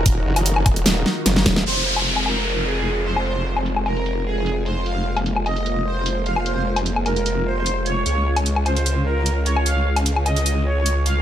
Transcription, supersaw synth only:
X:1
M:4/4
L:1/8
Q:1/4=150
K:Fphr
V:1 name="Supersaw synth"
z8 | c z2 B2 A2 c | c z2 B2 A2 c | f z2 e2 c2 f |
c z2 B2 c2 d | d z2 c2 B2 d | f z2 e2 d2 f |]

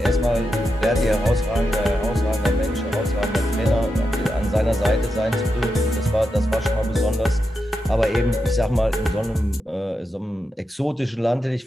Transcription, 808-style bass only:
X:1
M:4/4
L:1/8
Q:"Swing 16ths" 1/4=100
K:Alyd
V:1 name="808-style bass" clef=bass
E,,,3 D,,,2 D,,, E,,, B,,, | C,,3 B,,,2 G,,, B,,, B,,,- | B,,,3 C,,2 B,,, A,,, B,,, | A,,,3 G,,,2 F,,, G,,, C,, |]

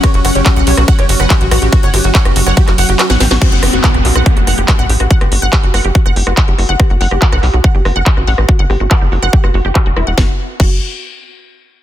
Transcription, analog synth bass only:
X:1
M:4/4
L:1/16
Q:1/4=142
K:Edor
V:1 name="Analog synth bass" clef=bass
z F,,, F,,, F,,, z B,,, B,,, B,,, z F,,, F,,, F,,, z A,,, A,,, A,,, | z G,,, G,,, G,,, z F,,, F,,, F,,, z F,,, F,,, F,,, z A,,, A,,, A,,, | z F,,, F,,, F,,, z B,,, B,,, B,,, z F,,, F,,, F,,, z A,,, A,,, A,,, | z G,,, G,,, G,,, z F,,, F,,, F,,, z F,,, F,,, F,,, z F,,, F,,, F,,, |
z F,,, F,,, F,,, z B,,, B,,, B,,, z F,,, F,,, F,,, z A,,, A,,, A,,, | z G,,, G,,, G,,, z F,,, F,,, F,,, z F,,, F,,, F,,, z E,,, E,,, E,,, | F,,, z3 F,,,2 z8 z2 |]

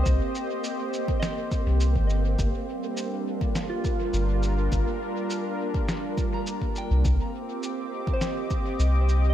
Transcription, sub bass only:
X:1
M:4/4
L:1/16
Q:1/4=103
K:Gm
V:1 name="Sub bass" clef=bass
C,, z8 z2 C,,2 G,,,3 | G,,, z8 z3 G,,,4 | G,,, z12 z2 C,, | C,, z8 z3 C,,4 |]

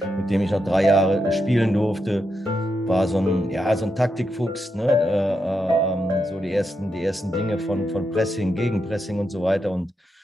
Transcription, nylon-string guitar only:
X:1
M:6/8
L:1/8
Q:3/8=49
K:Clyd
V:1 name="Nylon-string guitar" clef=bass
G,, D, E, G,3 | A,, E, C E3 | D, B, B D, A, D | E, B, E G3 |]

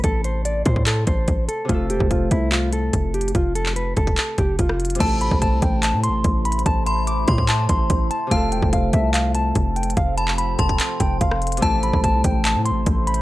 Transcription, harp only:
X:1
M:4/4
L:1/8
Q:1/4=145
K:Am
V:1 name="Harp"
[C,A,EA]8 | [C,A,FA]8- | [C,A,FA]8 | [C,A,EA]8- |
[C,A,EA]8 | [C,A,FA]8- | [C,A,FA]8 | [C,A,EA]8 |]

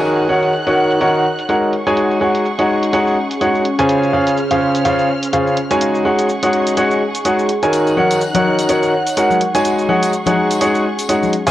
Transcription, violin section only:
X:1
M:4/4
L:1/8
Q:"Swing 16ths" 1/4=125
K:Ebdor
V:1 name="Violin section"
[Edg']6- [Edg'] [Agd']- | [Agd']8 | [Dcf']8 | [Agd']8 |
[Edg']6- [Edg'] [Agd']- | [Agd']8 |]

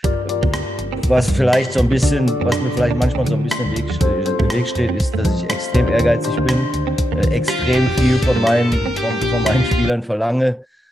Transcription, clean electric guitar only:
X:1
M:4/4
L:1/16
Q:"Swing 16ths" 1/4=121
K:Gm
V:1 name="Clean electric guitar"
G, z2 B, C z2 C z B, F, z G, z2 F, | D z2 C D z2 D z C ^F, z A, z2 F, | F, z2 A, C z2 C z A, F, z G, z2 F, | C z2 B, C z2 C z B, F, z G, z2 F, |
G, z2 B, C z2 C z B, F, z G, z2 F, |]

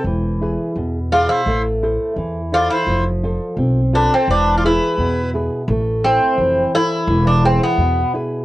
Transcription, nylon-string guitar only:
X:1
M:2/4
L:1/8
Q:1/4=85
K:none
V:1 name="Nylon-string guitar"
E, [E^GB] B,, [EGB] | A, [EAc] E, [EAc] | F, [FAc] C [FAc] | E, [E^GB] B,, [EGB] |
A, [EAc] E, [EAc] | E, [E^GB] B,, [EGB] |]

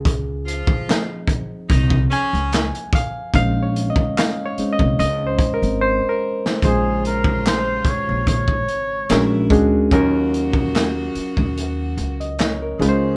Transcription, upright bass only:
X:1
M:4/4
L:1/16
Q:"Swing 16ths" 1/4=73
K:Bbm
V:1 name="Upright bass" clef=bass
D,,3 z4 z C,,2 z D,,2 z3 | B,,,3 z4 C,, D,,2 z A,,,2 z3 | B,,,6 z B,,,3 A,,,2 B,,,2 =D,,2 | E,,6 z E,,3 D,,4 D,,2 |]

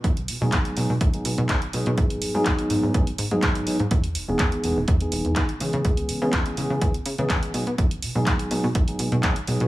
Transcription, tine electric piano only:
X:1
M:4/4
L:1/16
Q:1/4=124
K:Bmix
V:1 name="Tine electric piano"
z3 [F,G,B,DG]3 [F,G,B,DG] z2 [F,G,B,DG]3 [F,G,B,DG] z [F,G,B,DG]2- | [F,G,B,DG]3 [F,G,B,DG]3 [F,G,B,DG]2 [F,G,B,DG] z2 [F,G,B,DG]3 [F,G,B,DG] z | z3 [E,G,B,DG]3 [E,G,B,DG] z2 [E,G,B,DG]3 [E,G,B,DG] z [E,G,B,CG]2- | [E,G,B,CG]3 [E,G,B,CG]3 [E,G,B,CG]2 [E,G,B,CG] z2 [E,G,B,CG]3 [F,G,B,DG] z |
z3 [F,G,B,DG]3 [F,G,B,DG] z2 [F,G,B,DG]3 [F,G,B,DG] z [F,G,B,DG]2 |]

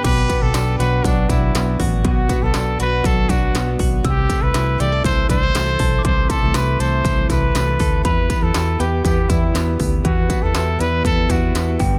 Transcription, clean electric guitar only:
X:1
M:4/4
L:1/16
Q:1/4=120
K:Bphr
V:1 name="Clean electric guitar"
B,,2 B,2 D2 F2 F,2 D2 B,2 F2 | B,,2 B,2 D2 F2 F,2 D2 B,2 F2 | C,2 A,2 E2 G A E,2 D E A,2 A2 | C,2 A,2 E2 A2 E,2 E2 A,2 A2 |
E,2 B,2 E2 G2 B,2 E2 B,4 | E,2 B,2 E4 B,2 E2 B,2 G,,2 |]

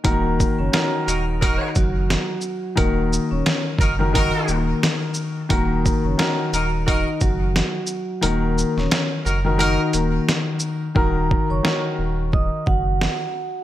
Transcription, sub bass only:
X:1
M:4/4
L:1/16
Q:"Swing 16ths" 1/4=88
K:Ebm
V:1 name="Sub bass" clef=bass
E,,,3 G,,, z2 E,,,4 G,,,3 z3 | E,,,3 E,,, z2 G,,,4 E,,,2 z4 | E,,,3 G,,, z2 E,,,4 G,,,3 z3 | E,,,3 E,,, z2 G,,,4 E,,,2 z4 |
E,,,3 G,,, z2 E,,,4 G,,,3 z3 |]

